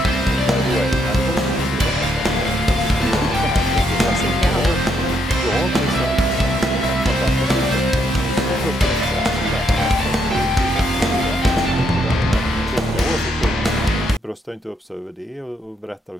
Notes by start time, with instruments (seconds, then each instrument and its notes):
0.05 fingered electric bass C2, distorted electric guitar C3 G3 C4, lead electric guitar C5, kick, open hi-hat
0.27 fingered electric bass C2, kick, open hi-hat
0.38 lead electric guitar D5
0.48 fingered electric bass C2, snare, open hi-hat
0.60 snare
0.70 fingered electric bass C2, distorted electric guitar C3 G3 C4, lead electric guitar C5, open hi-hat
0.92 fingered electric bass C2, kick, open hi-hat
1.14 fingered electric bass C2, kick, open hi-hat
1.36 fingered electric bass C2, snare, open hi-hat
1.58 fingered electric bass C#2, distorted electric guitar G3 C4, open hi-hat
1.63 distorted electric guitar C3
1.80 fingered electric bass D1, distorted electric guitar D2 A2 D3, lead electric guitar D5, kick, crash
2.02 fingered electric bass D1, lead electric guitar F5, open hi-hat
2.24 fingered electric bass D1, snare, open hi-hat
2.36 snare
2.46 fingered electric bass D1, distorted electric guitar D2 A2 D3, lead electric guitar F5, open hi-hat
2.68 fingered electric bass D1, kick, open hi-hat
2.80 snare
2.90 fingered electric bass D1, kick, open hi-hat
3.02 lead electric guitar A5
3.12 fingered electric bass D1, snare, open hi-hat
3.33 fingered electric bass D1, distorted electric guitar A2 D3, lead electric guitar G5, open hi-hat
3.38 distorted electric guitar D2
3.54 fingered electric bass F1, distorted electric guitar F2 C3, kick, open hi-hat
3.58 distorted electric guitar F3
3.77 fingered electric bass F1, lead electric guitar F5, kick, open hi-hat
3.99 fingered electric bass F1, snare, open hi-hat
4.20 fingered electric bass F1, distorted electric guitar F2 C3 F3, lead electric guitar F5, open hi-hat
4.43 fingered electric bass F1, lead electric guitar D5, kick, open hi-hat
4.64 fingered electric bass F1, lead electric guitar C5, kick, open hi-hat
4.86 fingered electric bass F1, snare, open hi-hat
5.08 fingered electric bass F1, distorted electric guitar C3 F3, open hi-hat
5.12 distorted electric guitar F2
5.28 fingered electric bass C2, distorted electric guitar C3 G3, lead electric guitar C5, kick, crash
5.33 distorted electric guitar C4
5.52 fingered electric bass C2, lead electric guitar C5, open hi-hat
5.73 fingered electric bass C2, lead electric guitar D5, snare, open hi-hat
5.87 lead electric guitar D5, snare
5.94 fingered electric bass C2, distorted electric guitar G3 C4, lead electric guitar E5, open hi-hat
6.00 distorted electric guitar C3
6.18 fingered electric bass C2, kick, open hi-hat
6.30 snare
6.38 fingered electric bass C2, lead electric guitar E5, kick, open hi-hat
6.62 fingered electric bass C2, snare, open hi-hat
6.82 fingered electric bass C2, distorted electric guitar G3 C4, lead electric guitar E5, open hi-hat
6.86 distorted electric guitar C3
7.03 fingered electric bass C2, distorted electric guitar C3, lead electric guitar C5, kick, open hi-hat
7.08 distorted electric guitar G3 C4
7.27 fingered electric bass C2, kick, open hi-hat
7.37 lead electric guitar D5
7.49 fingered electric bass C2, snare, open hi-hat
7.62 snare
7.69 fingered electric bass C2, distorted electric guitar G3 C4, lead electric guitar C5, open hi-hat
7.74 distorted electric guitar C3
7.93 fingered electric bass C2, kick, open hi-hat
8.15 fingered electric bass C2, kick, open hi-hat
8.37 fingered electric bass C2, snare, open hi-hat
8.58 fingered electric bass C2, distorted electric guitar C3 G3 C4, open hi-hat
8.79 fingered electric bass D1, distorted electric guitar D2 A2 D3, lead electric guitar D5, kick, crash
9.02 fingered electric bass D1, lead electric guitar F5, open hi-hat
9.25 fingered electric bass D1, snare, open hi-hat
9.45 fingered electric bass D1, distorted electric guitar D2 A2 D3, lead electric guitar F5, open hi-hat
9.68 fingered electric bass D1, kick, open hi-hat
9.77 lead electric guitar G5, snare
9.91 fingered electric bass D1, kick, open hi-hat
10.00 lead electric guitar A5
10.12 fingered electric bass D1, snare, open hi-hat
10.31 fingered electric bass E1, distorted electric guitar D3, lead electric guitar G5
10.36 distorted electric guitar D2 A2, open hi-hat
10.55 fingered electric bass F1, distorted electric guitar F2 C3, kick, open hi-hat
10.59 distorted electric guitar F3
10.75 fingered electric bass F1, lead electric guitar F5, kick
10.80 open hi-hat
10.99 fingered electric bass F1, snare, open hi-hat
11.14 snare
11.20 fingered electric bass F1, distorted electric guitar C3 F3, lead electric guitar F5, open hi-hat
11.25 distorted electric guitar F2
11.42 fingered electric bass F1, lead electric guitar G5, kick
11.46 snare
11.57 snare
11.66 fingered electric bass F1, lead electric guitar A5
11.78 high tom
11.88 fingered electric bass F1, mid tom
12.10 fingered electric bass E1, distorted electric guitar F2 C3 F3, floor tom
12.22 floor tom
12.32 fingered electric bass D1, distorted electric guitar D2 A2 D3, kick, open hi-hat
12.66 snare
12.76 fingered electric bass D1, distorted electric guitar D2 A2, snare, open hi-hat
12.98 fingered electric bass D#1, distorted electric guitar D#2 A#2 D#3, kick, crash
13.41 fingered electric bass D1, distorted electric guitar D2 A2 D3, kick
13.65 snare, open hi-hat
13.85 fingered electric bass G#1, distorted electric guitar G#2 D#3 G#3, kick
14.09 muted distorted electric guitar stroke, muted overdriven electric guitar stroke, kick, open hi-hat